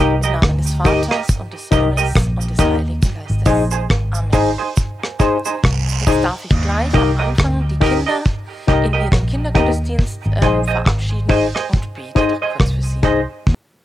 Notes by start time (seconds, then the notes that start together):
Already playing: D#4 G4
0.00 C2 G4 A#4 D#5
0.23 G4 A#4 D#5, cabasa
0.42 D2, kick, cross-stick
0.67 cabasa
0.84 D#4 G4 A#4 D#5, kick, open hi-hat, cabasa
1.11 G4 A#4 D#5, cross-stick
1.28 kick, hi-hat pedal, cabasa
1.71 C2 D#4 G4 A#4 D#5, kick, closed hi-hat, cabasa
1.97 G4 A#4 D#5, cabasa
2.15 A#1, kick, cross-stick
2.41 cabasa
2.59 D#2 D#4 G4 A#4 D#5, kick, closed hi-hat, cabasa
3.02 kick, cabasa
3.30 G#1
3.45 A#1 D#4 G#4 C5 D#5, kick, closed hi-hat, cabasa
3.71 D#4 G#4 C5, cabasa
3.90 G#1, kick, cross-stick
4.15 cabasa
4.33 D#4 G#4 C5 D#5, kick, open hi-hat, cabasa
4.58 D#4 G#4 C5
4.76 kick, hi-hat pedal, cabasa
5.04 cross-stick
5.20 D#4 G#4 C5 D#5, kick, closed hi-hat, cabasa
5.45 D#4 G#4 C5 D#5, cabasa
5.64 C2, kick, cross-stick, long guiro
5.89 cabasa
6.07 D#4 G#4 C5 D#5, kick, open hi-hat, cabasa
6.51 D#2, kick, crash
6.94 C2 D#4 G4 A#4 D#5, kick, open hi-hat
7.19 G4 A#4 D#5
7.38 D2, kick, cross-stick, hi-hat pedal
7.81 D#4 G4 A#4 D#5, kick, open hi-hat
8.06 G4 A#4 D#5
8.25 kick, hi-hat pedal
8.67 C2 D#4 G4 A#4 D#5, kick, closed hi-hat
8.93 G4 A#4 D#5
9.12 A#1, kick, cross-stick
9.55 D#2 D#4 G4 A#4 D#5, kick, closed hi-hat
9.99 kick
10.26 G#1
10.42 A#1 D#4 G#4 C5 D#5, kick, closed hi-hat
10.68 G#4 C5 D#5
10.86 G#1, kick, cross-stick
11.28 D#4 G#4 C5 D#5, kick, open hi-hat
11.55 G#4 C5 D#5, cross-stick
11.73 kick, hi-hat pedal
12.15 D#4 G#4 C5 D#5, kick, closed hi-hat
12.42 G#4 C5 D#5
12.60 C2, kick, cross-stick
13.03 D#4 G#4 C5 D#5, kick, closed hi-hat
13.47 D#2, kick